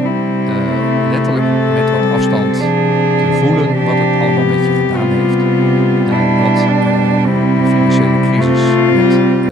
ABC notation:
X:1
M:4/4
L:1/8
Q:1/4=52
K:C
V:1 name="Cello"
E2 A2 ^G2 =G2 | F2 E D E2 F2 |]
V:2 name="Cello"
C2 C2 D2 D B, | B,2 D2 C2 C2 |]
V:3 name="Cello" clef=bass
G, A, A, G, F, E, F,2 | G,6 A, G, |]
V:4 name="Cello" clef=bass
C,4 C,4 | C,2 B,,2 C,4 |]